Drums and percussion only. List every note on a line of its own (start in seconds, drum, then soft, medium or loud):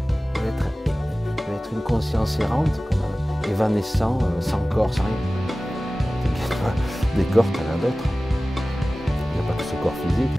0.09 kick medium
0.09 open hi-hat soft
0.34 cross-stick medium
0.34 open hi-hat medium
0.60 kick medium
0.60 open hi-hat soft
0.86 kick medium
0.86 open hi-hat medium
1.11 open hi-hat soft
1.37 cross-stick medium
1.37 open hi-hat medium
1.63 open hi-hat soft
1.89 kick medium
1.89 open hi-hat medium
2.14 kick medium
2.14 open hi-hat soft
2.40 cross-stick medium
2.40 open hi-hat medium
2.66 kick medium
2.66 open hi-hat soft
2.91 kick medium
2.91 open hi-hat medium
3.17 open hi-hat soft
3.43 cross-stick medium
3.43 open hi-hat soft
3.69 open hi-hat soft
3.94 kick medium
3.94 open hi-hat medium
4.20 kick medium
4.20 open hi-hat soft
4.47 snare soft
4.71 mid tom medium
4.84 floor tom medium
4.97 kick medium
4.97 open hi-hat medium
5.23 open hi-hat soft
5.48 cross-stick medium
5.48 open hi-hat soft
5.74 open hi-hat soft
6.00 kick medium
6.00 open hi-hat medium
6.26 kick medium
6.26 open hi-hat soft
6.51 cross-stick medium
6.51 open hi-hat medium
6.77 kick medium
6.77 open hi-hat soft
7.03 kick medium
7.03 open hi-hat medium
7.29 open hi-hat soft
7.54 cross-stick medium
7.54 open hi-hat medium
7.79 open hi-hat soft
8.05 kick medium
8.05 open hi-hat medium
8.30 kick medium
8.30 open hi-hat soft
8.56 cross-stick medium
8.56 open hi-hat medium
8.82 kick medium
8.82 open hi-hat soft
9.07 kick medium
9.07 open hi-hat medium
9.33 open hi-hat soft
9.58 cross-stick medium
9.58 open hi-hat medium
9.84 open hi-hat soft
10.09 kick medium
10.09 open hi-hat medium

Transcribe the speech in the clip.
Je, vais être, je vais être une conscience errante, comme euh, sans corps, sans rien. Des corps, t'en as d'autres. Il n'y a pas que ce corps physique.